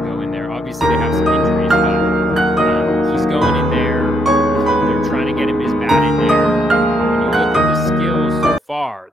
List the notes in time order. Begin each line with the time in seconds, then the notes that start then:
Already playing: A#1 A#2 D3 F3 A#3
0.81 D#1 D#2 A#4 A#5
1.12 D#3 F#3 A#3
1.26 D#5 D#6
1.42 D#3 F#3 A#3
1.70 D#3 F#3 A#3 F5 F6
2.01 D#3 F#3 A#3
2.29 D#3 F#3 A#3
2.36 F#5 F#6
2.57 D#3 F#3 A#3 D#5 D#6
2.87 D#3 F#3 A#3
3.14 D#3 F#3 A#3
3.41 D#1 D#2 B4 B5
3.71 D#3 G#3 B3
3.99 D#3 G#3 B3
4.26 D#3 G#3 B3 C#5 C#6
4.55 D#3 G#3 B3
4.66 B4 B5
4.81 D#3 G#3 B3
5.09 D#3 G#3 B3
5.36 D#3 G#3 B3
5.64 D#3 G#3 B3
5.89 D2 A#4 A#5
6.18 F3 G#3 A#3
6.29 D#5 D#6
6.44 F3 G#3 A#3
6.70 F3 G#3 A#3 F5 F6
6.99 F3 G#3 A#3
7.27 F3 G#3 A#3
7.33 F#5 F#6
7.54 D#2 D#5 D#6
7.85 F#3 A#3 D#4
8.14 F#3 A#3 D#4
8.43 A#1 D5 D6